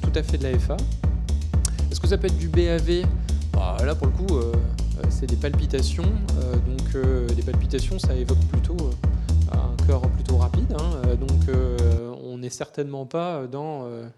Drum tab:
HH |x-xxx-xxx-xxx-xx|x-xxx-xxx-xxx-xx|x-xxx-xxx-xxx-xx|x-xxx-xxx-xxx-xx|
BD |o---o---o---o---|o---o---o---o---|o---o---o---o---|o---o---o---o---|

HH |x-xxx-xxx-xxx-xx|x-xxx-xxx-xxx-xx|
BD |o---o---o---o---|o---o---o---o---|